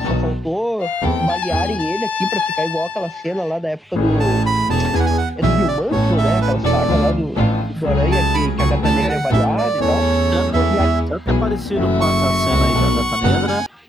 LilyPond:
<<
  \new Staff \with { instrumentName = "Violin" } { \time 4/4 \key e \phrygian \tempo 4 = 123 r4. f''8 g''8 a''16 gis''8. a''8~ | a''2. r4 | \key a \major r1 | r1 |
r1 | r1 | e''2 fis''2 | }
  \new Staff \with { instrumentName = "Bandoneon" } { \time 4/4 \key e \phrygian r1 | r1 | \key a \major r8 a''8 b''8 a''8 gis''32 fis''32 gis''16 fis''8 e''8 d''8 | cis''8 e''8 b'8 d''4 r4. |
r8 a''8 b''8 cis'''8 a''8 fis''8 e''8 d''8 | cis''4. e''4 r4. | r8 cis'''2~ cis'''8 fis''8 gis''8 | }
  \new Staff \with { instrumentName = "String section" } { \time 4/4 \key e \phrygian <b dis' fis'>8 r4. <c' e' a'>8 r8 <b e' gis'>8 r8 | r1 | \key a \major <a cis' gis'>4. <a cis' gis'>8 <d' e' gis'>8 r8 <d' e' gis'>8 r8 | <b cis' a'>4. <b cis' a'>8 <b d' f'>8 r8 <b d' f'>8 r8 |
<a fis' gis'>4. <a fis' gis'>8 <d' e' a'>8 r8 <d' e' a'>8 r8 | <cis' e' a'>4. <cis' e' a'>8 <b e' gis'>8 r8 <b e' gis'>8 r8 | <a e' fis'>4. <a e' fis'>8 <b dis' a'>8 r8 <b dis' a'>8 r8 | }
  \new Staff \with { instrumentName = "Grand piano" } { \clef bass \time 4/4 \key e \phrygian <b,, b, dis fis b fis'>8 r4. <e, e a c' a'>8 r8 <e, e>8 r8 | r1 | \key a \major <a,, a, e a cis' gis'>4. <e,, e, e a cis' gis'>8 <e, e b d' gis'>8 r8 <b,, b, e b d' gis'>8 r8 | <a,, a, e b cis' a'>4. <e,, e, e b cis' a'>8 <d, d f b d' a'>8 r8 <a,, a, f b d' a'>8 r8 |
<cis, cis fis a cis' gis'>4. <cis, cis fis a cis' gis'>8 <d, d e a d' a'>8 r8 <a,, a, e a d' a'>8 r8 | <e, e a cis' a'>4. <e, e a cis' a'>8 <e, e gis b gis'>8 r8 <b,, b, e gis b gis'>8 r32 dis,32 e,32 f,32 | <fis, e fis a cis' fis'>4. <cis, cis e a cis' fis'>8 <b,, b, dis a b fis'>8 r8 <fis,, fis, dis a b fis'>8 r8 | }
  \new Staff \with { instrumentName = "Double bass" } { \clef bass \time 4/4 \key e \phrygian b,,8 r4. e,8 r8 e,8 r8 | r1 | \key a \major a,,4. e,,8 e,8 r8 b,,8 r8 | a,,4. e,,8 d,8 r8 a,,8 r8 |
cis,4. cis,8 d,8 r8 a,,8 r8 | e,4. e,8 e,8 r8 b,,8 r8 | fis,,4. cis,8 b,,8 r8 fis,,8 r8 | }
>>